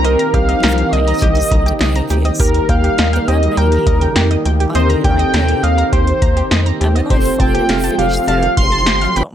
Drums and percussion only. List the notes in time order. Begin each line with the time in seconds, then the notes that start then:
0.05 closed hi-hat
0.19 closed hi-hat
0.34 kick, closed hi-hat
0.49 closed hi-hat
0.63 snare, closed hi-hat
0.78 closed hi-hat
0.93 closed hi-hat
1.08 closed hi-hat
1.22 kick, closed hi-hat
1.37 closed hi-hat
1.51 kick, closed hi-hat
1.66 closed hi-hat
1.81 snare, closed hi-hat
1.95 closed hi-hat
2.10 closed hi-hat
2.25 closed hi-hat
2.40 kick, closed hi-hat
2.54 closed hi-hat
2.69 kick, closed hi-hat
2.84 closed hi-hat
2.98 snare, closed hi-hat
3.13 closed hi-hat
3.28 closed hi-hat
3.43 closed hi-hat
3.57 closed hi-hat
3.72 closed hi-hat
3.87 kick, closed hi-hat
4.01 closed hi-hat
4.16 snare, closed hi-hat
4.31 closed hi-hat
4.45 closed hi-hat
4.60 closed hi-hat
4.75 closed hi-hat
4.90 closed hi-hat
5.04 kick, closed hi-hat
5.19 closed hi-hat
5.34 snare, closed hi-hat
5.48 closed hi-hat
5.64 closed hi-hat
5.78 closed hi-hat
5.93 kick, closed hi-hat
6.07 closed hi-hat
6.22 kick, closed hi-hat
6.37 closed hi-hat
6.51 snare, closed hi-hat
6.66 closed hi-hat
6.81 closed hi-hat
6.96 closed hi-hat
7.10 kick, closed hi-hat
7.25 closed hi-hat
7.40 kick, closed hi-hat
7.55 closed hi-hat
7.69 snare, closed hi-hat
7.84 closed hi-hat
7.99 closed hi-hat
8.13 closed hi-hat
8.28 closed hi-hat
8.43 closed hi-hat
8.57 kick, closed hi-hat
8.72 closed hi-hat
8.86 snare, closed hi-hat
9.01 closed hi-hat
9.16 closed hi-hat